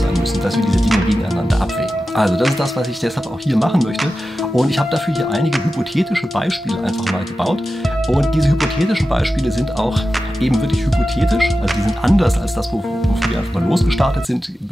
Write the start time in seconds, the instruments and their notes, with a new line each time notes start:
Already playing: 808-style bass A#1, string section D3 F3 A#3, synth keys F4 F5
0.16 closed hi-hat
0.35 closed hi-hat
0.53 synth keys A#3, cross-stick, closed hi-hat
0.73 808-style bass A#1, kick, closed hi-hat
0.78 closed hi-hat
0.83 closed hi-hat
0.88 closed hi-hat
0.92 clap, closed hi-hat
1.02 cross-stick
1.12 closed hi-hat
1.21 808-style bass A#2
1.31 synth keys F4, closed hi-hat
1.50 808-style bass A#1, kick, open hi-hat
1.69 synth keys E5, closed hi-hat
1.88 closed hi-hat
2.08 synth keys E4, closed hi-hat
2.27 closed hi-hat
2.46 clap, closed hi-hat
2.65 closed hi-hat
2.85 closed hi-hat
3.23 closed hi-hat
3.42 closed hi-hat
3.62 synth keys A3, closed hi-hat
3.81 closed hi-hat
4.00 clap, closed hi-hat
4.19 closed hi-hat
4.38 synth keys E4, closed hi-hat
4.58 open hi-hat
4.77 synth keys F5, closed hi-hat
4.96 closed hi-hat
5.15 synth keys F4, closed hi-hat
5.35 closed hi-hat
5.54 clap, closed hi-hat
5.73 closed hi-hat
5.92 closed hi-hat
6.31 closed hi-hat
6.50 closed hi-hat
6.69 synth keys A#3, closed hi-hat
6.89 closed hi-hat
6.93 closed hi-hat
6.98 closed hi-hat
7.03 closed hi-hat
7.07 clap, closed hi-hat
7.27 closed hi-hat
7.46 synth keys F4, closed hi-hat
7.66 open hi-hat
7.85 808-style bass A1, synth keys E5, kick, closed hi-hat
8.04 closed hi-hat
8.14 808-style bass A1, kick
8.23 synth keys E4, closed hi-hat
8.42 808-style bass A1, closed hi-hat
8.61 clap, closed hi-hat
8.81 closed hi-hat
9.00 808-style bass A1, kick, closed hi-hat
9.19 808-style bass A1, kick
9.39 closed hi-hat
9.58 closed hi-hat
9.77 synth keys A3, closed hi-hat
9.96 808-style bass A1, kick, closed hi-hat
10.15 clap, closed hi-hat
10.35 closed hi-hat
10.54 synth keys E4, closed hi-hat
10.73 808-style bass A1, kick, open hi-hat
10.92 808-style bass A#1, synth keys F5, kick, closed hi-hat
11.12 closed hi-hat
11.21 808-style bass A#1, kick
11.31 synth keys F4, closed hi-hat
11.40 808-style bass C2
11.50 808-style bass A#1, closed hi-hat
11.69 clap, closed hi-hat
11.89 closed hi-hat
12.08 808-style bass A#1, kick, closed hi-hat
12.27 808-style bass A#1, kick
12.84 synth keys A#3
13.04 808-style bass A#1, kick
13.23 clap
13.52 808-style bass A#2
13.61 synth keys F4
13.81 808-style bass A#1, kick
14.00 808-style bass A1, synth keys E5, kick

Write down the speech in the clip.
sein müssen, dass wir diese Dinge gegeneinander abwägen. Also das ist das, was ich ich deshalb auch hier machen möchte. Und ich habe dafür hier einige hypothetische Beispiele einfach mal gebaut. Und diese hypothetischen Beispiele sind auch eben wirklich hypothetisch. Also die sind anders als das, wovon wir einfach mal losgestartet sind.